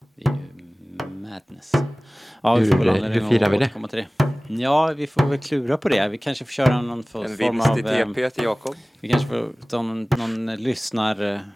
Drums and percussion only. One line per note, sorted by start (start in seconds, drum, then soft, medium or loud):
0.01 frame drum soft
0.26 frame drum soft
1.00 frame drum soft
1.50 frame drum soft
1.74 frame drum medium
1.98 frame drum soft
2.72 frame drum medium
3.21 frame drum soft
3.46 frame drum soft
4.20 frame drum medium
4.45 frame drum soft
5.19 frame drum medium
5.68 frame drum soft
5.92 frame drum medium
6.66 frame drum medium
6.91 frame drum soft
7.65 frame drum medium
8.14 frame drum soft
8.39 frame drum medium
9.13 frame drum medium
9.62 frame drum soft
10.12 frame drum medium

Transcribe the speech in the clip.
Det är ju madness. Ja, vi Hur- får väl hur firar vi det? det. Ja, vi får väl klura på det. Vi kanske får köra någon for- En form vinst av... i eh, TP till Jakob. Vi kanske får ta någon, någon lyssnar, eh,